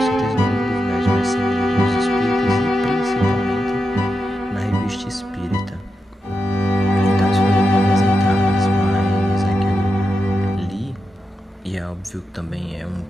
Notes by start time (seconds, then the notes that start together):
Already playing: C4 A4
0.37 G2 B3 G4 B5
1.06 G2 B5
1.77 G2 B5
2.47 G2 B5
3.21 G2 B5
3.95 G2 B5
4.72 G2 B5
5.51 G2 B5
6.27 G2 B3 G4 G5